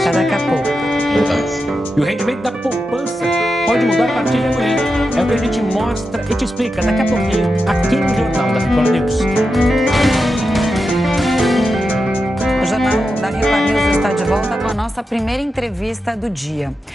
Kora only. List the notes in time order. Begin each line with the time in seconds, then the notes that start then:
Already playing: C3 F4 A4
0.13 C3 E4
0.47 G4
0.65 D3
0.82 B4
0.99 D4
1.16 D3
1.34 F4
1.68 G2
2.03 C5
2.19 G2 B4
2.54 D5
2.71 F3
2.88 D5
3.06 F4
3.23 F3
3.40 A4
3.74 C3
4.08 F4
4.25 C3 E4
4.60 G4
4.77 D3
4.95 B4
5.12 D4
5.29 D3
5.45 F4
5.80 G2
6.14 C5
6.30 G2 B4
6.65 D5
6.82 F3 C5
7.16 F4
7.33 F3 A4
7.66 G4
7.84 C3
8.01 G4
8.35 C4 E4
8.52 G4
8.85 D3 A4
9.20 D4
9.36 D3 F4
9.70 E4
9.87 G2
10.05 D5
10.38 B3
10.55 D5
10.88 F3 C5
11.22 F4
11.39 F3 A4
11.73 G4
11.90 C3
12.06 G4
12.41 C4 E4
12.57 G4
12.91 D3
13.17 E5
13.25 F5
13.34 G5
13.42 D3 F5
13.50 E5
13.59 D5
13.68 E5
13.76 D5
13.85 C5
13.94 G2 A4
14.02 G4
14.10 A4
14.18 B4
14.27 A4
14.35 G4
14.43 B3 B4
14.52 C5
14.61 A4
14.69 F4